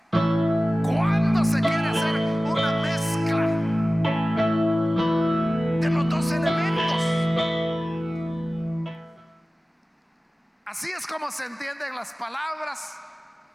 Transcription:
0.13 A2 E3 A3 C#4 E4
0.17 A4
1.63 E3 A3 C#4 E4 A4
1.67 A2
1.93 A2 E3 A3 C#4 E4 A4
2.55 A2 E3 A3 C#4 E4 A4
4.05 A2 E3 A3 C#4 E4 A4
4.36 A2 E3 A3 C#4 E4 A4
4.96 E2 B2 E3 A3 B3 E4
6.46 E2 B2 E3 A3 B3 E4
6.76 E2 B2 E3 A3 B3 E4
7.36 E2 B2 E3 A3 B3 E4
8.86 E2 B2 E3 A3 B3 E4
9.16 E2 B2 E3 A3 B3 E4

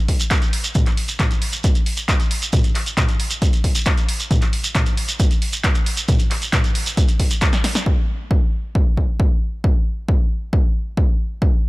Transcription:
0.08 kick, open hi-hat
0.20 closed hi-hat, shekere
0.31 kick, clap, closed hi-hat, shekere
0.42 closed hi-hat, shekere
0.53 open hi-hat
0.64 closed hi-hat, shekere
0.75 kick, closed hi-hat, mid tom, shekere
0.86 clap, closed hi-hat, shekere
0.97 open hi-hat
1.08 closed hi-hat, shekere
1.20 kick, clap, closed hi-hat, mid tom, shekere
1.31 closed hi-hat, shekere
1.42 open hi-hat
1.52 closed hi-hat, shekere
1.64 kick, closed hi-hat, shekere
1.75 closed hi-hat, shekere
1.86 open hi-hat
1.97 closed hi-hat, shekere
2.09 kick, clap, closed hi-hat, shekere
2.20 closed hi-hat, shekere
2.31 open hi-hat
2.42 closed hi-hat, shekere
2.53 kick, closed hi-hat, mid tom, shekere
2.64 closed hi-hat, shekere
2.75 clap, open hi-hat
2.86 closed hi-hat, shekere
2.97 kick, clap, closed hi-hat, mid tom, shekere
3.09 closed hi-hat, shekere
3.20 open hi-hat
3.30 closed hi-hat, shekere
3.42 kick, closed hi-hat, shekere
3.53 closed hi-hat, shekere
3.64 kick, open hi-hat
3.75 closed hi-hat, shekere
3.86 kick, clap, closed hi-hat, shekere
3.98 closed hi-hat, shekere
4.09 open hi-hat
4.20 closed hi-hat, shekere
4.31 kick, closed hi-hat, mid tom, shekere
4.42 clap, closed hi-hat, shekere
4.53 open hi-hat
4.64 closed hi-hat, shekere
4.75 kick, clap, closed hi-hat, mid tom, shekere
4.86 closed hi-hat, shekere
4.97 open hi-hat
5.08 closed hi-hat, shekere
5.19 kick, closed hi-hat, shekere
5.31 closed hi-hat, shekere
5.42 open hi-hat
5.53 closed hi-hat, shekere
5.64 kick, clap, closed hi-hat, shekere
5.75 closed hi-hat, shekere
5.86 open hi-hat
5.97 closed hi-hat, shekere
6.08 kick, closed hi-hat, mid tom, shekere
6.19 closed hi-hat, shekere
6.31 clap, open hi-hat
6.42 closed hi-hat, shekere
6.53 kick, clap, closed hi-hat, mid tom, shekere
6.64 closed hi-hat, shekere
6.75 open hi-hat
6.86 closed hi-hat, shekere
6.97 kick, closed hi-hat, shekere
7.08 closed hi-hat, shekere
7.20 kick, open hi-hat
7.31 closed hi-hat, shekere
7.41 kick, clap, closed hi-hat, shekere
7.53 snare, closed hi-hat, shekere
7.64 snare, open hi-hat
7.75 snare, closed hi-hat, shekere
7.86 kick
8.31 kick
8.75 kick
8.97 kick
9.20 kick
9.64 kick
10.09 kick
10.53 kick
10.97 kick
11.42 kick

